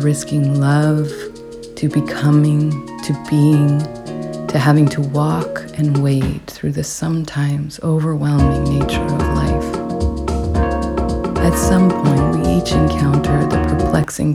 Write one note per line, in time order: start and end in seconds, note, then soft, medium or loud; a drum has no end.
0.00 1.86 C#3 medium
0.00 1.86 A#3 medium
0.00 1.86 D#4 medium
0.00 1.87 F4 medium
0.00 1.87 C#5 medium
0.00 0.78 D#5 loud
0.00 shaker medium
0.16 shaker soft
0.28 shaker medium
0.43 shaker soft
0.55 shaker medium
0.71 shaker medium
0.82 1.08 A#4 medium
0.82 shaker medium
0.97 shaker soft
1.09 1.27 G#4 medium
1.09 shaker medium
1.25 1.64 A#4 medium
1.25 shaker soft
1.36 shaker medium
1.52 shaker medium
1.63 shaker medium
1.79 shaker soft
1.89 3.49 C#3 medium
1.89 3.49 A#3 medium
1.89 3.49 D#4 medium
1.89 3.50 F4 medium
1.89 2.71 C#5 medium
1.89 shaker medium
2.06 shaker medium
2.17 shaker medium
2.33 shaker medium
2.44 shaker medium
2.60 shaker soft
2.71 2.86 C#6 medium
2.71 shaker medium
2.87 2.98 A#5 medium
2.87 shaker medium
2.98 3.13 G#5 medium
2.98 shaker medium
3.14 3.25 F5 medium
3.14 shaker soft
3.25 3.40 D#5 medium
3.25 3.50 A#5 medium
3.25 shaker medium
3.41 3.67 C#5 medium
3.41 shaker soft
3.52 4.06 A#2 medium
3.52 4.05 A#3 medium
3.52 4.06 F#4 medium
3.52 4.07 G#4 medium
3.52 4.07 D5 medium
3.52 3.78 G#5 medium
3.52 shaker medium
3.68 shaker medium
3.79 4.05 F5 medium
3.79 shaker medium
3.95 shaker soft
4.05 6.18 D#3 medium
4.05 6.18 A#3 medium
4.05 6.19 F4 medium
4.05 6.19 F#4 medium
4.05 6.19 C#5 medium
4.05 5.17 D#5 loud
4.05 shaker medium
4.22 shaker soft
4.33 shaker medium
4.49 cross-stick loud
4.49 shaker medium
4.60 shaker medium
4.76 shaker soft
4.87 cross-stick medium
4.87 shaker medium
5.03 shaker medium
5.14 5.44 A#4 loud
5.14 shaker medium
5.30 shaker soft
5.41 5.57 C#5 medium
5.41 cross-stick medium
5.41 shaker medium
5.57 5.93 D#5 medium
5.57 shaker soft
5.68 shaker medium
5.84 shaker medium
5.95 cross-stick loud
5.95 shaker medium
6.11 shaker soft
6.22 kick loud
6.22 snare medium
8.38 8.79 C#2 loud
8.38 8.83 C#3 loud
8.38 8.84 A#3 medium
8.38 8.84 D#4 medium
8.38 8.84 F4 medium
8.38 8.77 A#4 loud
8.38 8.84 C#5 loud
8.38 8.77 D#5 medium
8.38 8.78 F5 loud
8.38 kick loud
8.38 low conga medium
8.38 shaker medium
8.55 shaker medium
8.65 high conga medium
8.65 shaker loud
8.81 9.18 G#1 loud
8.81 9.17 A#4 medium
8.81 9.17 D#5 medium
8.81 9.17 F5 medium
8.81 cross-stick loud
8.81 shaker medium
8.92 9.15 C#3 medium
8.92 9.15 A#3 medium
8.92 9.15 D#4 medium
8.92 9.16 F4 medium
8.92 9.16 A#4 loud
8.92 kick loud
8.92 shaker medium
9.08 high conga medium
9.08 shaker medium
9.19 9.71 C#2 loud
9.19 10.07 C#3 medium
9.19 10.07 A#3 medium
9.19 10.07 D#4 medium
9.19 10.07 F4 medium
9.19 9.45 A#4 medium
9.19 10.08 C#5 loud
9.19 9.45 D#5 medium
9.19 9.45 F5 medium
9.19 cross-stick loud
9.19 high conga medium
9.19 low conga medium
9.19 shaker medium
9.35 shaker medium
9.46 9.85 A#4 medium
9.46 9.86 D#5 medium
9.46 9.86 F5 loud
9.46 kick loud
9.46 low conga medium
9.46 shaker medium
9.62 shaker soft
9.73 cross-stick loud
9.73 high conga medium
9.73 shaker loud
9.89 9.96 A#4 medium
9.89 9.96 D#5 medium
9.89 9.96 F5 medium
9.89 high conga medium
9.89 shaker medium
10.00 10.26 C#2 loud
10.00 kick loud
10.00 shaker medium
10.17 shaker medium
10.27 10.42 C#2 loud
10.27 10.37 A#4 medium
10.27 10.37 D#5 medium
10.27 10.37 F5 medium
10.27 cross-stick loud
10.27 open hi-hat medium
10.27 high conga medium
10.27 shaker loud
10.43 10.54 D#2 loud
10.43 shaker medium
10.54 10.95 C#2 loud
10.54 11.21 C#3 loud
10.54 11.22 A#3 medium
10.54 11.22 D#4 medium
10.54 11.22 F4 medium
10.54 10.93 A#4 loud
10.54 10.63 C5 medium
10.54 10.94 D#5 medium
10.54 10.94 F5 loud
10.54 kick loud
10.54 low conga medium
10.54 shaker medium
10.63 11.25 C#5 loud
10.71 shaker medium
10.82 high conga medium
10.82 shaker medium
10.97 11.34 A#1 medium
10.97 11.33 A#4 medium
10.97 11.33 D#5 medium
10.97 11.33 F5 medium
10.97 cross-stick loud
10.97 shaker medium
11.09 kick loud
11.09 shaker medium
11.24 cross-stick loud
11.24 high conga medium
11.24 shaker medium
11.36 11.61 C#2 loud
11.36 11.48 C#3 medium
11.36 11.49 A#3 medium
11.36 11.49 D#4 medium
11.36 11.49 F4 medium
11.36 11.61 A#4 medium
11.36 11.49 C#5 loud
11.36 11.61 D#5 medium
11.36 11.61 F5 medium
11.36 cross-stick loud
11.36 high conga medium
11.36 low conga medium
11.36 shaker medium
11.52 12.17 C#3 medium
11.52 12.16 A#3 medium
11.52 12.17 D#4 medium
11.52 12.18 F4 medium
11.52 12.18 D#5 loud
11.52 shaker medium
11.63 12.02 A#4 loud
11.63 12.02 D#5 medium
11.63 12.02 F5 loud
11.63 kick loud
11.63 low conga medium
11.63 shaker medium
11.78 11.90 C#6 medium
11.78 shaker soft
11.90 12.05 A#5 medium
11.90 cross-stick loud
11.90 high conga medium
11.90 shaker medium
12.05 12.12 A#4 medium
12.05 12.12 D#5 medium
12.05 12.13 F5 medium
12.05 12.32 G#5 medium
12.05 cross-stick medium
12.05 snare medium
12.05 high conga medium
12.05 shaker medium
12.17 12.62 A#2 loud
12.17 12.62 A#3 medium
12.17 12.62 F#4 medium
12.17 12.62 G#4 medium
12.17 12.63 D5 loud
12.17 kick loud
12.17 shaker medium
12.33 shaker medium
12.44 12.70 A#1 medium
12.44 12.53 G#4 medium
12.44 12.53 D5 medium
12.44 12.54 F#5 medium
12.44 open hi-hat medium
12.44 high conga medium
12.44 shaker loud
12.60 shaker medium
12.71 13.15 D#2 loud
12.71 13.16 D#3 loud
12.71 13.16 A#3 medium
12.71 13.16 F4 medium
12.71 13.10 F#4 loud
12.71 13.16 F#4 medium
12.71 13.10 C#5 medium
12.71 13.17 C#5 loud
12.71 13.10 F5 loud
12.71 kick loud
12.71 low conga medium
12.71 shaker medium
12.87 shaker medium
12.98 high conga medium
12.98 shaker loud
13.14 13.50 C#2 medium
13.14 13.49 F#4 medium
13.14 13.49 C#5 medium
13.14 13.50 F5 medium
13.14 cross-stick loud
13.14 shaker medium
13.25 13.48 D#3 medium
13.25 13.48 A#3 medium
13.25 13.48 F4 medium
13.25 13.48 F#4 medium
13.25 13.48 D#5 loud
13.25 kick loud
13.25 shaker medium
13.40 high conga medium
13.40 shaker medium
13.52 14.03 D#2 loud
13.52 14.04 D#3 loud
13.52 14.04 A#3 medium
13.52 14.04 F4 medium
13.52 13.77 F#4 medium
13.52 14.04 F#4 medium
13.52 13.77 C#5 medium
13.52 14.04 C#5 loud
13.52 13.78 F5 medium
13.52 cross-stick loud
13.52 high conga medium
13.52 low conga medium
13.52 shaker medium
13.68 shaker medium
13.79 14.04 F#4 loud
13.79 14.04 C#5 loud
13.79 14.04 F5 loud
13.79 kick loud
13.79 low conga medium
13.79 shaker medium
13.94 shaker soft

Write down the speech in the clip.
risking love, to becoming, to being, to having to walk and wade through the sometimes overwhelming nature of life. At some point, we each encounter the perplexing